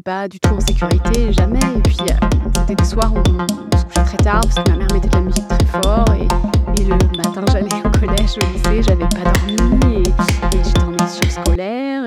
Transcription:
0.44 F3 F4, kick
0.58 F1
0.68 F1, closed hi-hat, claves
0.82 F3
0.91 kick
1.05 F1 F3 C5
1.14 F1, closed hi-hat
1.28 F1
1.38 F3, kick
1.52 D#1
1.61 F3, closed hi-hat, low conga
1.75 F1
1.85 kick
1.99 F3, claves
2.08 G#1, closed hi-hat
2.22 F1 F3 G#5, low conga
2.32 kick
2.45 F1
2.55 F1 F3, closed hi-hat
2.69 low conga
2.79 F3, kick
2.92 F1
3.02 F1, closed hi-hat
3.16 F1 F3
3.25 kick, claves
3.39 F3
3.49 closed hi-hat, low conga
3.72 F3, kick
3.96 C2 F3, closed hi-hat
4.19 kick
4.33 F1 F3
4.43 F1, closed hi-hat
4.57 F3, claves
4.66 kick
4.80 F1
4.89 F1 F3, closed hi-hat
5.03 F1
5.13 F3, kick
5.27 D#1
5.36 closed hi-hat, low conga
5.50 F1 F3
5.60 kick
5.74 F3
5.83 G#1, closed hi-hat, claves
5.97 F1 C6, low conga
6.07 F3, kick
6.21 F1
6.30 F1 F3, closed hi-hat, low woodblock
6.44 low conga
6.54 kick
6.68 F1 F3
6.77 F1, closed hi-hat
6.91 F1 F3
7.00 kick
7.14 claves
7.24 F3, closed hi-hat, low conga
7.47 C4, kick
7.61 low conga
7.71 G#3, closed hi-hat
7.85 G1 G#3
7.94 kick
8.08 F1 F3
8.18 F1, closed hi-hat, claves
8.41 F3, finger snap, kick
8.55 F1
8.64 F1 F3, closed hi-hat
8.78 F1
8.88 kick
9.02 D#1 F3
9.11 closed hi-hat, low conga
9.25 F1 F3
9.35 finger snap, kick
9.49 claves
9.58 G#1 F3, closed hi-hat
9.72 F1 G#5, low conga
9.82 F3, kick
9.96 F1
10.05 F1, closed hi-hat
10.19 F3, low conga
10.29 finger snap, kick
10.42 F1 F3
10.52 F1, closed hi-hat
10.66 F1
10.75 F3, kick, claves
10.99 F3, closed hi-hat, low conga
11.22 finger snap, kick
11.36 F3
11.46 C2, closed hi-hat

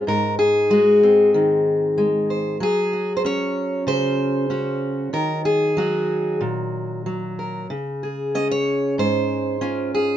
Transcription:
Already playing: G#3
0.07 G#2 A#4
0.39 G#4
0.70 G#3 F#4
1.03 C4
1.34 D#3
1.98 G#3
2.30 C5
2.60 F#3 G#4
2.93 F#4
3.17 C5
3.25 C#4 C#5
3.87 C#3 C5
4.50 C#4 F#4
5.13 D#3 A#4
5.45 G#4
5.77 F#3 F#4
6.41 A#2
7.06 F#3
7.39 A#4
7.70 C#3
8.03 G#4
8.35 C#4 D#5
8.51 C#5
8.98 G#2 C5
9.61 C#4 F4
9.95 G#4

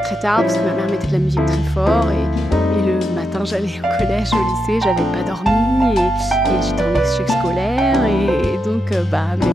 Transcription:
Already playing: A1 D5 F5
0.05 ride
0.36 F3 G3 C#4 E4 E5
0.40 C#5
0.54 hi-hat pedal, ride
0.88 ride
1.03 D2, kick, ride
1.37 F3 A3 C4 E4
1.53 hi-hat pedal, ride
1.86 F3 A3 C4 E4, ride
2.02 ride
2.36 snare
2.50 F2 G3 A3 C4 D#4, kick, ride
3.01 hi-hat pedal, ride
3.34 ride
3.50 hi-hat pedal, ride
3.84 D5 F5
3.99 A#1, kick, ride
4.32 A5 C6, snare, ride
4.48 hi-hat pedal
4.82 G5 A#5, ride
4.96 F3 A3 C4 D4, ride
5.30 muted upright bass stroke
5.46 G1 F5 A5, kick, ride
5.80 F5 A5
5.96 F5 A5, hi-hat pedal, ride
6.21 F5
6.31 E5 G5
6.44 F3 A3 B3 D4, hi-hat pedal, ride
6.78 B4 D5, ride
6.95 C2 B4 D5, kick, ride
7.29 F5 A5, snare, ride
7.45 hi-hat pedal
7.78 E5 G5, ride
7.92 E3 G3 B3 D4, ride
8.28 A4 C5
8.43 G2, kick, ride
8.92 hi-hat pedal, ride
9.40 B1 E3 G3 B3 D4, hi-hat pedal, ride

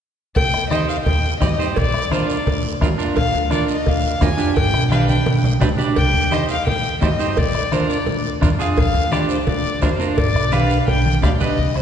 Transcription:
0.36 C2 G5, bombo low, cowbell, high conga, low conga, long guiro
0.54 D#2, bombo rim
0.70 D#4 G4 C5 D#5, bombo rim, high conga, short guiro
0.88 F5, short guiro
1.05 D#2 G5, cowbell, high conga, low conga, long guiro
1.40 G2 D#4 G4 D5 D#5, bombo low, bombo rim, high conga, low conga, low timbale, short guiro
1.58 D#4 G4 C5, short guiro
1.76 A#1 D5, bombo low, cowbell, high conga, long guiro
1.94 D2, bombo rim
2.11 D4 F4 A#4 C5, bombo rim, high conga, short guiro
2.29 D5, short guiro
2.46 D2, cowbell, high conga, low conga, long guiro
2.81 F2 D4 F4 A#4, bombo low, bombo rim, high conga, low conga, low timbale, short guiro
2.98 D4 F4 A#4, short guiro
3.16 A#1 F5, bombo low, cowbell, high conga, long guiro
3.34 D2
3.50 D4 F4 A#4 D5, bombo rim, high conga, short guiro
3.68 D#5, short guiro
3.86 D2 F5, cowbell, high conga, low conga, long guiro
4.21 F2 D4 F4 A#4 G#5, bombo low, bombo rim, high conga, low timbale, short guiro
4.38 D4 F4 G4, short guiro
4.56 G1 G5, bombo low, cowbell, high conga, low conga, long guiro
4.73 B1, bombo rim
4.90 D4 G4 B4 F5, bombo rim, high conga, short guiro
5.08 G5, high conga, short guiro
5.26 B1, cowbell, high conga, long guiro
5.44 low conga
5.61 D2 D4 G4 B4, bombo low, bombo rim, low conga, low timbale, short guiro
5.78 D4 G4 D5, low conga, short guiro
5.96 C2 G5, bombo low, cowbell, high conga, long guiro
6.13 D#2
6.31 D#4 G4 C5 D#5, bombo rim, high conga, short guiro
6.49 F5, short guiro
6.67 D#2 G5, cowbell, high conga, low conga, long guiro
7.01 G2 D#4 G4 C5 D#5, bombo low, bombo rim, high conga, low timbale, short guiro
7.19 D#4 G4 C5, short guiro
7.37 A#1 D5, bombo low, cowbell, high conga, low conga, long guiro
7.54 D2, bombo rim
7.72 D4 F4 A#4 C5, bombo rim, high conga, short guiro
7.90 D5, short guiro
8.06 D2, cowbell, high conga, low conga, long guiro
8.41 F2 D4 F4 A#4, bombo low, bombo rim, high conga, low conga, short guiro
8.59 D4 F4 G#4 F5, short guiro
8.77 A#1 F5, bombo low, cowbell, high conga, long guiro
8.94 D2
9.12 D4 F4 G4 D5, bombo rim, high conga, short guiro
9.29 C5, short guiro
9.46 D2 D5, cowbell, high conga, low conga, long guiro
9.81 F2 D4 F4 A#4 C5, bombo low, bombo rim, high conga, low timbale, short guiro
9.99 D4 F4 A#4, short guiro
10.16 G1 D5, bombo low, cowbell, high conga, low conga, long guiro
10.35 B1, bombo rim
10.52 D4 G4 B4 F5, bombo rim, high conga, short guiro
10.70 short guiro
10.87 B1 G5, cowbell, high conga, low conga, long guiro
11.05 high conga
11.22 D2 D4 G4 D5 F5, bombo low, bombo rim, low conga, low timbale, short guiro
11.40 D4 G4 B4 D#5, low conga, short guiro
11.58 C2, bombo low, high conga, low conga, long guiro
11.76 C5, bombo rim

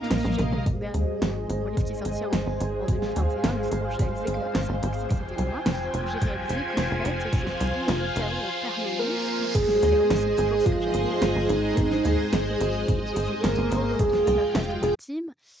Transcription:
Already playing: A#3 D#4 A#4 D#5 F5
0.11 A#1, snare, closed hi-hat, mid tom
0.24 A#1, mid tom
0.38 A#1, closed hi-hat, mid tom
0.52 mid tom
0.66 G#1 G#3 G#4 C5 D#5, kick, closed hi-hat, riser
0.94 D#2, closed hi-hat
1.22 G#1, snare, closed hi-hat
1.49 G#1, closed hi-hat
1.77 G#1, kick, closed hi-hat
2.05 G#1, closed hi-hat
2.33 G#1, snare, closed hi-hat
2.47 G#1
2.60 G#1, closed hi-hat
2.88 G#1 F5, kick, closed hi-hat
3.02 snare
3.16 D#2, closed hi-hat
3.44 G#1, snare, closed hi-hat
3.72 G#1, closed hi-hat
3.99 G#1, kick, closed hi-hat
4.27 G#1, closed hi-hat
4.55 G#1, snare, closed hi-hat
4.69 G#1
4.83 G#1, closed hi-hat
5.10 F1 F4 G5 G#5, kick, closed hi-hat
5.38 C2, closed hi-hat
5.66 F1, snare, closed hi-hat
5.94 F1, closed hi-hat
6.22 F1, kick, closed hi-hat
6.49 F1, closed hi-hat
6.77 F1, snare, closed hi-hat
6.91 F1
7.05 F1, closed hi-hat
7.33 F1 F5, kick, closed hi-hat
7.47 snare
7.60 C2, closed hi-hat
7.88 F1, snare, closed hi-hat
8.16 F1, closed hi-hat
8.99 A#4
9.55 G#1 G#3 G#4 C5 D#5, kick, closed hi-hat, crash
9.69 snare
9.83 D#2, closed hi-hat
10.10 G#1, snare, closed hi-hat
10.38 G#1 G#4, closed hi-hat
10.65 G#1 F4, kick, closed hi-hat
10.94 G#1, closed hi-hat
11.22 G#1, snare, closed hi-hat
11.36 G#1
11.49 G#1 D#4, closed hi-hat
11.77 G#1, kick, closed hi-hat
11.91 snare
12.05 D#2, closed hi-hat
12.33 G#1, snare, closed hi-hat
12.61 G#1, closed hi-hat
12.88 G#1, kick, closed hi-hat
13.16 G#1, closed hi-hat
13.44 G#1 A#4, snare, closed hi-hat
13.58 G#1
13.72 G#1, closed hi-hat
13.99 F1 G#3 F4 G#4 G5, kick, closed hi-hat
14.13 snare
14.27 C2, closed hi-hat
14.55 F1, snare, closed hi-hat
14.82 F1 G#4, closed hi-hat

